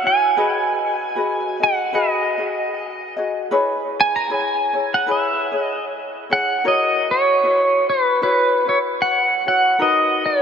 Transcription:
0.03 ukulele E4 F#4 C#5, pedal steel guitar G#5
0.37 ukulele F#4 G#4 B4 D#5
1.15 ukulele F#4 G#4 B4 D#5
1.60 ukulele F#4 G#4 D#5, pedal steel guitar F#5
1.93 ukulele F#4 G#4 B4 D#5, pedal steel guitar D#5
2.38 ukulele F#4 G#4 D#5
3.17 ukulele F#4 G#4 D#5
3.51 ukulele E4 G#4 B4 C#5
4.01 pedal steel guitar G#5
4.16 pedal steel guitar A#5
4.29 ukulele E4 G#4 B4 C#5
4.34 pedal steel guitar G#5
4.73 ukulele E4 G#4 C#5
4.94 pedal steel guitar F#5
5.07 ukulele E4 G#4 B4 C#5
5.11 pedal steel guitar E5
5.52 ukulele E4 G#4 C#5
5.61 pedal steel guitar D#5
6.30 ukulele E4 G#4 C#5, pedal steel guitar F#5
6.64 ukulele E4 F#4 A#4 C#5, pedal steel guitar D#5
7.11 pedal steel guitar C#5
7.43 ukulele E4 F#4 C#5
7.90 pedal steel guitar B4
8.22 ukulele E4 F#4 C#5, pedal steel guitar B4
8.66 ukulele E4 F#4 C#5, pedal steel guitar C#5
9.02 pedal steel guitar F#5
9.46 ukulele E4 F#4 C#5, pedal steel guitar F#5
9.79 ukulele D#4 F#4 A#4 B4, pedal steel guitar D#5
10.26 pedal steel guitar C#5

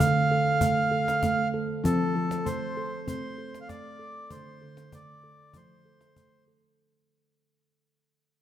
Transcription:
Already playing: steel tongue drum D3, accordion F5
0.00 steel tongue drum A3, cajon bass
0.31 steel tongue drum A4
0.61 steel tongue drum A3, cajon bass
0.92 steel tongue drum A4
1.08 cajon slap
1.23 steel tongue drum A3, cajon bass, cajon slap
1.54 steel tongue drum A4
1.84 steel tongue drum F3 C4, accordion A4, cajon bass
2.15 steel tongue drum F3 A4
2.31 cajon slap
2.45 steel tongue drum A3, accordion C5, cajon bass
2.77 steel tongue drum A4
3.07 steel tongue drum A3 C4, accordion C5, cajon bass
3.38 steel tongue drum A4
3.54 cajon slap
3.61 accordion F5
3.69 steel tongue drum A3, accordion D5, cajon bass, cajon slap
3.99 steel tongue drum A4
4.30 steel tongue drum D3 A3, accordion C5, cajon bass
4.62 steel tongue drum D3 A4
4.77 cajon slap
4.92 steel tongue drum A3, accordion D5, cajon bass
5.09 cajon slap
5.24 steel tongue drum A4
5.53 steel tongue drum F3 A3, accordion C5, cajon bass
5.70 cajon slap
5.85 steel tongue drum A4
6.01 cajon slap
6.16 steel tongue drum A3, cajon bass
6.48 steel tongue drum A4

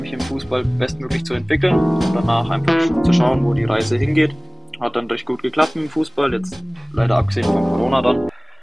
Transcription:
Already playing: grand piano E3 G#3 B3 C#4 G#4
0.20 upright bass E2, snare
0.43 upright bass G#2
0.64 upright bass B2
0.88 upright bass D#3
1.10 upright bass E3, brush sweep, snare
1.34 upright bass G#2
1.55 upright bass C#3
1.70 grand piano E3 G#3 A#3 D#4 F#4
2.01 upright bass F#3, snare
2.23 upright bass A#2
2.44 upright bass C#3
2.68 upright bass E3
2.85 grand piano D#3 A#3
2.90 upright bass D#3, grand piano B3 C#4, brush sweep
2.97 grand piano F4
3.05 upright bass F3
3.20 upright bass D#3
3.33 upright bass C#3
3.57 upright bass A#2
3.80 upright bass G#2, snare
4.02 upright bass C#3
4.70 brush sweep
5.62 snare
6.29 upright bass F#3
6.52 upright bass F3, brush sweep, snare
6.76 upright bass D3
6.97 upright bass B2
7.20 upright bass G2
7.42 upright bass F2, grand piano F3 G#3 B3, snare
7.47 grand piano D4 G4
8.04 grand piano B3 D4 F4 G#4

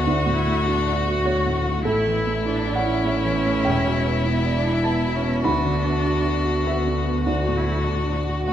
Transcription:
Already playing: double bass D2, violin F#4, string section E5 F#5
0.04 grand piano D2 D5, string section A3, cello F#4
0.26 grand piano A2
0.35 cello E4
0.47 grand piano A3
0.65 cello D4, grand piano F#4
0.86 grand piano D5
0.94 cello F#4
1.08 grand piano F#4
1.25 grand piano A3 C#5
1.46 grand piano A2
1.67 grand piano A3
1.85 double bass A1, grand piano A2 A4, cello E4, string section E4 E5, violin E4
2.07 grand piano E3
2.27 grand piano A3
2.46 cello D4, grand piano E4
2.66 grand piano D5
2.75 cello C#4, grand piano F#5
2.86 grand piano E4
3.04 grand piano A3 E5
3.25 grand piano E3
3.46 grand piano A3
3.64 double bass E1, grand piano E2 G5, string section B3
3.86 grand piano B2
4.06 grand piano B3
4.25 cello B3, grand piano E4
4.46 grand piano D5
4.57 cello D4
4.67 grand piano E4
4.84 grand piano B3 A5, cello E4
5.05 grand piano B2
5.16 cello C#4
5.25 grand piano B3
5.43 double bass D2, grand piano D2 B5, cello D4, string section F#4, violin F#4
5.66 grand piano D3
5.85 grand piano B3
6.07 grand piano F#4
6.26 grand piano D5
6.45 grand piano F#4
6.64 cello B3, grand piano B3 E5
6.87 grand piano D3
7.07 grand piano B3
7.25 grand piano D2 D5, string section A3 D5, violin F#4, cello F#4
7.48 grand piano A2
7.57 cello E4
7.67 grand piano A3
7.85 cello D4, grand piano F#4
8.09 grand piano D5
8.16 cello F#4
8.28 grand piano F#4
8.47 grand piano A3 F#5, violin F#4

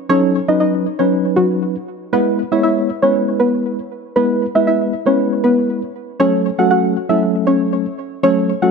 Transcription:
0.09 tine electric piano F#3 C#4 D#4 A4, synth pluck C#4 C#5
0.48 tine electric piano F#3 C#4 D#4 B4, synth pluck D#4 D#5
0.60 synth pluck D#4 D#5
0.99 tine electric piano F#3 C#4 D#4 B4, synth pluck C#4 C#5
1.36 synth pluck F#3 F#4
2.13 tine electric piano G#3 B3 E4 B4, synth pluck B3 B4
2.52 tine electric piano G#3 B3 E4 C#5, synth pluck E4 E5
2.63 synth pluck E4 E5
3.02 tine electric piano G#3 B3 E4 B4, synth pluck C#4 C#5
3.40 synth pluck B3 B4
4.16 tine electric piano G#3 B3 E4 B4, synth pluck B3 B4
4.55 tine electric piano G#3 B3 E4 B4, synth pluck E4 E5
4.67 synth pluck E4 E5
5.06 tine electric piano G#3 B3 E4 B4, synth pluck C#4 C#5
5.44 synth pluck B3 B4
6.20 tine electric piano F#3 A3 C#4 A4, synth pluck C#4 C#5
6.58 tine electric piano F#3 A3 C#4 A4, synth pluck F#4 F#5
6.71 synth pluck F#4 F#5
7.09 tine electric piano F#3 A3 C#4 A4, synth pluck E4 E5
7.47 synth pluck C#4 C#5
8.23 tine electric piano F#3 A3 C#4 A4, synth pluck C#4 C#5
8.62 tine electric piano F#3 A3 C#4 A4, synth pluck F#4 F#5

